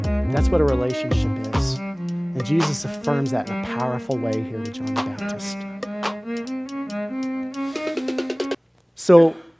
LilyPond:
<<
  \new Staff \with { instrumentName = "Cello" } { \time 4/4 \key c \phrygian \tempo 4 = 140 aes8 c'4 des'8 ees'8 c'4 des'8 | g8 f4 g4 aes8 bes8 c'8 | g8 bes4 c'4 bes8 c'4 | aes8 g4 aes4 bes8 c'8 des'8 |
aes8 c'4 des'8 ees'8 c'4 des'8 | }
  \new Staff \with { instrumentName = "808-style bass" } { \clef bass \time 4/4 \key c \phrygian des,8 des16 des,4 r8. aes,8 r8 c8 | r1 | r1 | r1 |
r1 | }
  \new DrumStaff \with { instrumentName = "Drums" } \drummode { \time 4/4 hh8. <hh bd>16 r8 hh8 hh8 <bd ss>16 hh16 r16 hh16 <hc hh bd>8 | hh8. hh16 r8 <hh ss>8 <hc hh>8. hh16 hh8 hh8 | hh8. hh16 r8 hh8 hh8. hh16 r16 hh16 <hc hh>8 | hh8. hh16 r8 <hh ss>8 <hc hh>8. hh16 hh8 hh8 |
hh8. hh16 r8 hh8 <hh sn>16 sn16 sn16 <hh sn>16 sn16 <hh sn>16 <hh sn>16 sn16 | }
>>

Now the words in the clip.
That's what a relationship is. And Jesus affirms that in a powerful way here with John the Baptist. So,